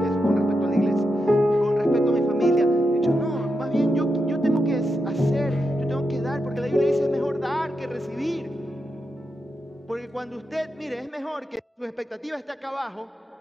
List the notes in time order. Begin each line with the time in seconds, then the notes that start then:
Already playing: F#2 A4
0.24 F#3 G#3 C#4
0.75 F#3 G#3 C#4
1.28 C#2 G#4
1.84 F3 B3 C#4
2.42 F3 B3 C#4 F4
3.03 C#2 E4
3.73 E3 A3 C#4
4.43 E3 A3 C#4
5.18 F#1 C#2
6.72 F#4 G#4 C#5